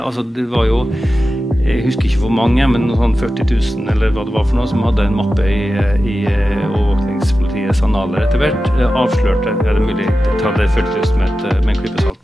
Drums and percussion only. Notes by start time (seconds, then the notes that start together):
0.55 kick, closed hi-hat
0.79 closed hi-hat
0.91 closed hi-hat
1.03 kick, closed hi-hat
1.15 closed hi-hat
1.27 closed hi-hat
1.39 closed hi-hat
1.51 kick, closed hi-hat
1.75 closed hi-hat
1.86 closed hi-hat
1.98 kick, closed hi-hat
2.10 closed hi-hat
2.22 closed hi-hat
2.34 closed hi-hat
2.46 kick, closed hi-hat
2.70 closed hi-hat
2.82 closed hi-hat
2.94 kick, closed hi-hat
3.05 closed hi-hat
3.17 closed hi-hat
3.29 closed hi-hat
3.41 kick, closed hi-hat
3.65 closed hi-hat
3.77 closed hi-hat
3.89 kick, closed hi-hat
4.01 closed hi-hat
4.13 closed hi-hat
4.25 closed hi-hat
4.36 kick, closed hi-hat
4.60 closed hi-hat
4.72 closed hi-hat
4.84 kick, closed hi-hat
4.96 closed hi-hat
5.08 closed hi-hat
5.20 closed hi-hat
5.32 kick, closed hi-hat
5.55 closed hi-hat
5.67 closed hi-hat
5.79 kick, closed hi-hat
5.91 closed hi-hat
6.03 closed hi-hat
6.15 closed hi-hat
6.27 kick, closed hi-hat
6.51 closed hi-hat
6.63 closed hi-hat
6.74 kick, closed hi-hat
6.86 closed hi-hat
6.98 closed hi-hat
7.10 closed hi-hat
7.22 kick, closed hi-hat
7.46 closed hi-hat
7.58 closed hi-hat
7.70 kick, closed hi-hat
7.82 closed hi-hat
7.94 closed hi-hat
8.06 closed hi-hat
8.17 kick, closed hi-hat
8.41 closed hi-hat
8.53 closed hi-hat
8.65 kick, closed hi-hat
8.77 closed hi-hat
8.89 closed hi-hat
9.01 closed hi-hat
9.13 kick, closed hi-hat
9.36 closed hi-hat
9.48 closed hi-hat
9.60 kick, closed hi-hat
9.72 closed hi-hat
9.84 closed hi-hat
9.96 closed hi-hat
10.08 kick, closed hi-hat
10.32 closed hi-hat
10.44 closed hi-hat
10.55 kick, closed hi-hat
10.67 closed hi-hat
10.79 closed hi-hat
10.91 closed hi-hat
11.03 kick, closed hi-hat
11.27 closed hi-hat
11.39 closed hi-hat
11.51 kick, closed hi-hat
11.63 closed hi-hat
11.75 closed hi-hat
11.86 closed hi-hat
11.98 kick, closed hi-hat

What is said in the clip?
Altså, det var jo jeg husker ikke hvor mange, men sånn 40 000 eller hva det var for noe, som hadde en mappe i, i eh, overvåkningspolitiets analer etter hvert. Eh, avslørte er det mulig ta det 40 000 med, et, med en klype salt,